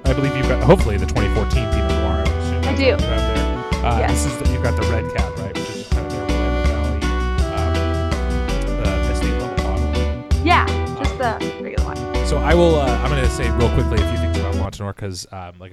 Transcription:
<<
  \new Staff \with { instrumentName = "Clean electric guitar" } { \time 4/4 \key b \minor \tempo 4 = 82 r8 <d' fis' b'>16 r8. <d' fis' b'>16 r8. <e' g' b'>16 r8. <e' g' b'>16 r16 | r8 <d' fis' b'>16 r8. <d' fis' b'>16 r8. <e' g' b'>16 r8. <e' g' b'>16 r16 | r8 <d' fis' b'>16 r8. <d' fis' b'>16 r8. <e' g' b'>16 r8. <e' g' b'>16 r16 | r8 <d' fis' b'>16 r8. <d' fis' b'>16 r8. <e' g' b'>16 r8. <e' g' b'>16 r16 |
r8 <d' fis' b'>16 r8. <d' fis' b'>16 r8. <e' g' b'>16 r8. <e' g' b'>16 r16 | }
  \new Staff \with { instrumentName = "Trombone" } { \time 4/4 \key b \minor fis'4. r8 g'4. r8 | a'4. r8 b'4. r8 | fis'4. r8 g'4. r8 | fis'4. r8 g'4. r8 |
fis'4. r8 e'4. r8 | }
  \new Staff \with { instrumentName = "Tenor saxophone" } { \time 4/4 \key b \minor d'4 r8 fis'8 e'4 b8 cis'16 d'16 | e'8. fis'16 d'2 r4 | d'4. fis'8 e'4 b8 cis'16 d'16 | d'8 b16 cis'16 d'4 r2 |
d'4. fis'4 r8 e'8 b16 cis'16 | }
  \new Staff \with { instrumentName = "Tonewheel organ" } { \clef bass \time 4/4 \key b \minor r16 b,16 <d fis b>16 b,16 r16 b,16 <d fis b>16 b,16 r16 <e, b,>16 <e g b>16 <e, b,>16 r16 <e, b,>16 <e g b>16 <g b>16 | r16 b,16 <d fis b>16 b,16 r16 b,16 <d fis b>16 b,16 r16 <e, b,>16 <e g b>16 <e, b,>16 r16 <e, b,>16 <e g b>16 <g b>16 | r16 b,16 <d fis b>16 b,16 r16 b,16 <d fis b>16 b,16 r16 <e, b,>16 <e g b>16 <e, b,>16 r16 <e, b,>16 <e g b>16 <g b>16 | r16 b,16 <d fis b>16 b,16 r16 b,16 <d fis b>16 b,16 r16 <e, b,>16 <e g b>16 <e, b,>16 r16 <e, b,>16 <e g b>16 <g b>16 |
r16 b,16 <d fis b>16 b,16 r16 b,16 <d fis b>16 b,16 r16 <e, b,>16 <e g b>16 <e, b,>16 r16 <e, b,>16 <e g b>16 <g b>16 | }
  \new Staff \with { instrumentName = "Sub bass" } { \clef bass \time 4/4 \key b \minor r8 b,,8 d,8 b,,8 r16 cis,16 d,8 e,4 | b,,8 b,,16 r16 b,,16 d,16 d,16 r16 e,8 e,16 r4 r16 | r8 b,,8 d,8 b,,8 r16 e,16 e,8 b,,8 fis,,8 | b,,8 b,,16 r16 b,,16 d,16 d,16 r16 e,8 e,16 r4 r16 |
r8 b,,8 d,8 b,,8 r16 cis,16 d,8 e,4 | }
  \new DrumStaff \with { instrumentName = "Drums" } \drummode { \time 4/4 <hh bd>16 hh16 hh16 hh16 <hh bd ss>16 hh16 hh16 <hh ss>16 <hh bd>16 hh16 hh8 <hh bd ss>16 hh16 hh8 | <hh bd>16 hh16 hh8 <hh bd ss>16 hh16 hh16 <hh ss>16 <hh bd>16 hh16 <hh ss>8 <hh bd ss>16 hh16 hho8 | <hh bd>16 hh16 hh8 <hh bd ss>16 hh16 hh16 hh16 <hh bd>16 hh16 hh16 hh16 <hh bd ss>16 hh16 hh16 hh16 | <hh bd>16 hh16 hh16 hh16 <hh bd ss>16 hh16 hh8 <hh bd>16 hh16 <hh ss>16 hh16 <hh bd ss>16 hh16 hh8 |
<hh bd>16 hh16 hh8 <hh bd ss>16 hh16 hh16 <hh ss>16 <hh bd>16 hh16 hh16 hh16 <hh bd ss>16 hh16 hh16 hh16 | }
>>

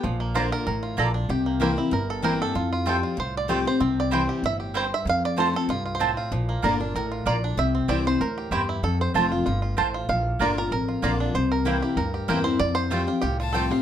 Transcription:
<<
  \new Staff \with { instrumentName = "Fiddle" } { \time 4/4 \key f \major \tempo 4 = 191 r1 | r1 | r1 | r1 |
r1 | r1 | r1 | r1 |
r1 | r1 | r2 r8 a''4 f''8 | }
  \new Staff \with { instrumentName = "Five-string banjo" } { \time 4/4 \key f \major << { r4 c''8 bes'4. a'4 | g'4 r4. a'8 bes'8 a'8~ | a'8 f'8 a'8 r8 c''8 d''4 c''8 | r8 d''8 c''4 e''8 r8 c''8 e''8 |
f''8 d''8 c''8 a'8 f'8. c''4~ c''16~ | c''4~ c''16 r4. r16 d''4 | e''4 d''8 c''4. g'4 | a'8 c''8 r2 c''4 |
f''4 d''8 bes'4. d''4 | c''8 bes'8 r2 r8 c''8 | d''8 c''4. g'4 a'4 | } \\ { f8 bes4. bes'8 f'4 d'8 | r8 bes8 bes'8 e'8 bes'4. r8 | f'4. f'4. c'4 | c'4. g'4 g'4. |
r2 r8 f'8 c'8 f'8 | f8 bes8 bes'8 d'8 bes'8 f'4 d'8 | r8 c'4. bes'8 g'4 e'8 | r4 f'8 f'8 f'8 f'4 f'8 |
r2 bes'8 f'4 d'8 | r4 bes8 g'8 bes'8 g'8 bes'4 | r4 f'8 f'4 f'4 f'8 | } >> }
  \new Staff \with { instrumentName = "Mandolin" } { \time 4/4 \key f \major r4 <bes f' d'' bes''>8 r4. <bes f' d'' bes''>8 r8 | r4 <bes e' c'' g''>8 r4. <bes e' c'' g''>8 r8 | r4 <a f' c'' g''>8 r4. <a f' c'' g''>8 r8 | r4 <c' e' c'' g''>8 r4. <c' e' c'' g''>8 r8 |
r4 <c' f' c'' a''>8 r4. <c' f' c'' a''>8 r8 | r4 <bes f' d'' bes''>8 r4. <bes f' d'' bes''>8 r8 | r4 <c' e' c'' g''>8 r4. <c' e' c'' g''>8 r8 | r4 <c' f' c'' a''>8 r4. <c' f' c'' a''>8 r8 |
r4 <bes f' d'' bes''>8 r4. <bes f' d'' bes''>8 r8 | r4 <bes e' c'' g''>8 r4. <bes e' c'' g''>8 r8 | r4 <a f' c'' g''>8 r4. <a f' c'' g''>8 r8 | }
  \new Staff \with { instrumentName = "Steel-string acoustic guitar" } { \time 4/4 \key f \major << { r4 <d bes d' f'>4 r2 | r4 <e bes c' e'>8 <c' e'>8 r4 <e bes c' e'>4 | r4 <f g c' g'>4 r4 <f g c' g'>8 <c' g'>8 | r4 <e g c' e'>4 r2 |
r4 <f a c' f'>8 <c' f'>8 r2 | r4 <d bes d' f'>8 <d' f'>8 r2 | r4 <e g c' e'>8 <c' e'>8 r2 | r4 <f a c' f'>8 <c' f'>8 r2 |
r4 <d bes d' f'>8 <d' f'>8 r4 <d bes d' f'>4 | r4 <e bes c' e'>8 <c' e'>8 r4 <e bes c' e'>8 <c' e'>8 | r4 <f g c' g'>8 <c' g'>8 r4 <f g c' g'>8 <c' g'>8 | } \\ { bes,2 a,4 bes,4 | c2 g,2 | f,2 a,2 | c2 a,4 g,4 |
f,2 g,4 a,4 | bes,2 a,4 bes,4 | c2 a,4 g,4 | f,2 g,4 a,4 |
bes,2 f,2 | c2 g,2 | f,2 a,2 | } >> }
  \new Staff \with { instrumentName = "Upright bass" } { \clef bass \time 4/4 \key f \major bes,,2 a,,4 bes,,4 | c,2 g,,2 | f,2 c,2 | c,2 g,,2 |
f,2 c,2 | bes,,4 g,,4 a,,4 bes,,4 | c,4 c,4 d,4 e,4 | f,4 f,,4 g,,4 a,,4 |
bes,,4 g,,4 a,,4 bes,,4 | c,2 d,4 e,4 | f,2 c,2 | }
>>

